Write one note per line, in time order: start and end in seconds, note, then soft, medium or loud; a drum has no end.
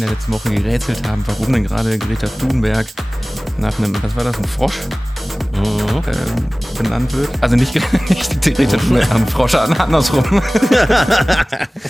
0.08 kick loud
0.08 clap loud
0.08 closed hi-hat medium
0.08 shaker medium
0.23 shaker soft
0.32 open hi-hat loud
0.45 0.55 F#1 loud
0.45 closed hi-hat medium
0.45 shaker medium
0.57 1.03 F#1 loud
0.57 kick loud
0.57 closed hi-hat medium
0.57 shaker medium
0.70 shaker soft
0.81 open hi-hat loud
0.95 closed hi-hat medium
0.95 shaker medium
1.05 kick loud
1.05 clap loud
1.05 closed hi-hat medium
1.05 shaker medium
1.19 shaker soft
1.29 1.65 F#1 loud
1.29 open hi-hat loud
1.43 closed hi-hat medium
1.43 shaker medium
1.53 kick loud
1.53 closed hi-hat medium
1.53 shaker medium
1.68 shaker soft
1.78 open hi-hat loud
1.91 closed hi-hat medium
1.91 shaker medium
2.02 kick loud
2.02 clap loud
2.02 closed hi-hat soft
2.02 shaker medium
2.15 2.62 G1 loud
2.15 shaker soft
2.26 open hi-hat loud
2.40 closed hi-hat medium
2.40 shaker medium
2.50 kick loud
2.50 closed hi-hat medium
2.50 shaker medium
2.65 shaker soft
2.74 open hi-hat loud
2.88 closed hi-hat medium
2.88 shaker medium
2.98 kick loud
2.98 clap loud
2.98 closed hi-hat medium
2.98 shaker medium
3.12 3.45 E1 loud
3.12 shaker soft
3.23 open hi-hat loud
3.36 closed hi-hat medium
3.36 shaker medium
3.47 3.83 F#1 loud
3.47 kick loud
3.47 closed hi-hat medium
3.47 shaker medium
3.61 shaker soft
3.71 open hi-hat loud
3.85 closed hi-hat medium
3.85 shaker medium
3.95 kick loud
3.95 clap loud
3.95 closed hi-hat medium
3.95 shaker medium
4.09 shaker soft
4.19 open hi-hat loud
4.33 4.42 F#1 loud
4.33 closed hi-hat medium
4.33 shaker medium
4.43 4.90 F#1 loud
4.43 kick loud
4.43 closed hi-hat medium
4.43 shaker medium
4.58 shaker soft
4.68 open hi-hat loud
4.82 closed hi-hat medium
4.82 shaker medium
4.92 kick loud
4.92 clap loud
4.92 closed hi-hat soft
4.92 shaker medium
5.05 shaker soft
5.16 5.52 F#1 medium
5.16 open hi-hat loud
5.30 closed hi-hat medium
5.30 shaker medium
5.40 kick loud
5.40 closed hi-hat soft
5.40 shaker medium
5.54 5.76 A1 medium
5.54 shaker soft
5.65 open hi-hat loud
5.78 6.01 A1 loud
5.78 closed hi-hat medium
5.78 shaker medium
5.89 kick loud
5.89 clap loud
5.89 closed hi-hat soft
5.89 shaker medium
6.03 6.49 A1 medium
6.03 shaker soft
6.13 open hi-hat loud
6.27 closed hi-hat medium
6.27 shaker medium
6.37 kick loud
6.37 closed hi-hat medium
6.37 shaker medium
6.51 6.97 E1 loud
6.51 shaker soft
6.61 open hi-hat loud
6.75 closed hi-hat medium
6.75 shaker medium
6.86 kick loud
6.86 clap loud
6.86 closed hi-hat soft
6.86 shaker medium
6.99 7.22 F#1 loud
6.99 shaker soft
7.10 open hi-hat loud
7.24 7.32 F#1 medium
7.24 closed hi-hat medium
7.24 shaker medium
7.34 7.70 B1 medium
7.34 11.43 B3 medium
7.34 11.43 B4 medium
7.34 11.43 D5 medium
7.34 11.43 F#5 medium
7.34 kick loud
7.34 closed hi-hat medium
7.34 shaker medium
7.49 shaker soft
7.58 open hi-hat loud
7.72 closed hi-hat medium
7.72 shaker medium
7.82 kick loud
7.82 clap loud
7.82 closed hi-hat soft
7.82 shaker medium
7.97 shaker soft
8.07 open hi-hat loud
8.20 8.29 B1 loud
8.20 closed hi-hat medium
8.20 shaker medium
8.31 8.78 B1 loud
8.31 kick loud
8.31 closed hi-hat soft
8.31 shaker medium
8.45 shaker soft
8.55 open hi-hat loud
8.69 closed hi-hat medium
8.69 shaker medium
8.79 kick loud
8.79 clap loud
8.79 closed hi-hat soft
8.79 shaker medium
8.93 shaker soft
9.03 9.39 B1 loud
9.03 open hi-hat loud
9.17 closed hi-hat medium
9.17 shaker medium
9.28 kick loud
9.28 closed hi-hat medium
9.28 shaker medium
9.42 shaker soft
9.52 open hi-hat loud
9.66 closed hi-hat medium
9.66 shaker medium
9.76 kick loud
9.76 clap loud
9.76 closed hi-hat soft
9.76 shaker medium
9.90 10.36 C#2 loud
9.90 shaker soft
10.00 open hi-hat loud
10.14 closed hi-hat medium
10.14 shaker medium
10.24 kick loud
10.24 closed hi-hat medium
10.24 shaker medium
10.38 shaker soft
10.49 open hi-hat loud
10.62 closed hi-hat medium
10.62 shaker medium
10.73 kick loud
10.73 clap loud
10.73 closed hi-hat soft
10.73 shaker medium
10.86 11.20 A1 loud
10.86 shaker soft
10.97 open hi-hat loud
11.11 closed hi-hat medium
11.11 shaker medium
11.21 11.43 B1 loud
11.21 kick loud
11.21 closed hi-hat medium
11.21 shaker medium
11.35 shaker soft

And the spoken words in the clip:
der letzten Woche gerätselt haben, warum denn gerade Greta Thunberg nach einem, was war das, ein Frosch Mhm. ähm, benannt wird. Also nicht, nicht Thunberg nach einem Frosch, andersrum.